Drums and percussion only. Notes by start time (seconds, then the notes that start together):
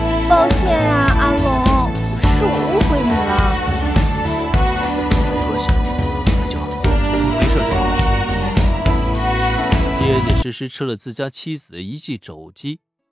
0.22 hi-hat pedal, open hi-hat
0.37 open hi-hat
0.50 kick, snare, clap, hi-hat pedal, open hi-hat
0.65 hi-hat pedal
0.80 hi-hat pedal, open hi-hat
1.08 kick, hi-hat pedal, open hi-hat
1.38 floor tom, hi-hat pedal, open hi-hat
1.65 kick, snare, clap, hi-hat pedal, open hi-hat
1.95 hi-hat pedal, open hi-hat
2.23 kick, hi-hat pedal, open hi-hat
2.53 hi-hat pedal, open hi-hat
2.81 kick, snare, clap, hi-hat pedal, open hi-hat
3.10 floor tom, hi-hat pedal, open hi-hat
3.38 kick, hi-hat pedal, open hi-hat
3.53 snare
3.67 floor tom, hi-hat pedal, open hi-hat
3.96 kick, snare, clap, hi-hat pedal, open hi-hat
4.11 open hi-hat
4.25 hi-hat pedal, open hi-hat
4.39 hi-hat pedal
4.54 kick, hi-hat pedal, open hi-hat
4.83 hi-hat pedal, open hi-hat
4.97 open hi-hat
5.11 kick, snare, clap, hi-hat pedal, open hi-hat
5.26 hi-hat pedal
5.40 hi-hat pedal, open hi-hat
5.69 kick, hi-hat pedal, open hi-hat
5.84 snare
5.99 floor tom, hi-hat pedal, open hi-hat
6.26 kick, snare, clap, hi-hat pedal, open hi-hat
6.41 open hi-hat
6.56 hi-hat pedal, open hi-hat
6.71 hi-hat pedal
6.84 kick, hi-hat pedal, open hi-hat
7.13 hi-hat pedal, open hi-hat
7.42 kick, snare, clap, hi-hat pedal, open hi-hat
7.71 floor tom, hi-hat pedal, open hi-hat
7.99 kick, hi-hat pedal, open hi-hat
8.29 floor tom, hi-hat pedal, open hi-hat
8.56 kick, snare, clap, hi-hat pedal, open hi-hat
8.86 kick, hi-hat pedal, open hi-hat
9.15 hi-hat pedal, open hi-hat
9.43 hi-hat pedal, open hi-hat
9.72 kick, snare, clap, hi-hat pedal, open hi-hat
10.01 floor tom, hi-hat pedal, open hi-hat
10.30 kick, hi-hat pedal, open hi-hat